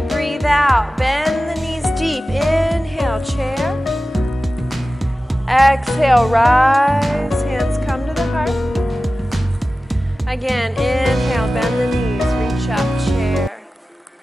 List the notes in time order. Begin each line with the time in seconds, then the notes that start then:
Already playing: A#3 D#4 F#4 A#4
0.11 D#2 D#4 D#5, snare, clap, closed hi-hat
0.40 D#2, kick, closed hi-hat
0.69 D#2, kick, closed hi-hat
0.98 E2, kick, closed hi-hat
1.25 D#2 D#4 D#5, snare, clap, closed hi-hat
1.56 E1, open hi-hat
1.84 F#1 G#3 C#4 F#4 F#5, kick, closed hi-hat
2.14 closed hi-hat
2.28 F#1
2.41 F#1 D#4 D#5, snare, clap, closed hi-hat
2.71 F#1, kick, closed hi-hat
2.99 F#1 C#4 C#5, kick, closed hi-hat
3.29 G#1, kick, closed hi-hat
3.57 F#1 C#4 C#5, snare, clap, closed hi-hat
3.86 A#1 D#4 D#5, open hi-hat
4.15 B1 B3 D#4 F#4, kick, closed hi-hat
4.44 kick, closed hi-hat
4.58 B1
4.72 B1, snare, clap, closed hi-hat
5.01 B1, kick, closed hi-hat
5.30 B1, kick, closed hi-hat
5.59 C#2, closed hi-hat
5.87 B1 B3 B4, snare, clap, closed hi-hat
6.16 F#1, open hi-hat
6.45 G#1 D#4 D#5, kick, closed hi-hat
6.74 closed hi-hat
6.88 G#1
7.02 G#1, snare, clap, closed hi-hat
7.30 G#1 A#3 B3 C#4 F#4 C#5, kick, closed hi-hat
7.59 G#1 D#4 D#5, kick, closed hi-hat
7.89 A#1, kick, closed hi-hat
8.16 G#1 B3 B4, snare, clap, closed hi-hat
8.45 E1 A#3 A#4, open hi-hat
8.75 F#1 G#3 A#3 F#4, kick, closed hi-hat
8.90 snare
9.04 kick, closed hi-hat
9.19 F#1
9.33 F#1, snare, clap, closed hi-hat
9.62 F#1, kick, closed hi-hat
9.90 F#1, kick, closed hi-hat
10.20 G#1, kick, closed hi-hat
10.49 F#1, snare, closed hi-hat
10.77 A#1 C#4 C#5, mid tom, open hi-hat
10.92 floor tom
11.05 B1 B2 D#3 F#3 B3 D#4 B4, kick, crash, ride
11.35 B1, kick, ride
11.55 C#5
11.62 B1 F#3 B3 D#4 B4, snare, clap, ride
11.66 B4
11.91 B1 F#3 B3 D#4 B4, kick, ride
12.20 B1 B2 D#3 F#3 B3 D#4 B4 D#5, kick, ride
12.49 B1, ride
12.76 B1 F#3 B3 C#4 D#4 C#5, snare, clap, ride
12.81 B4
13.07 F#1 F#3 A#3 C#4 F#4 A#4, kick, open hi-hat, ride
13.34 C#4 C#5, ride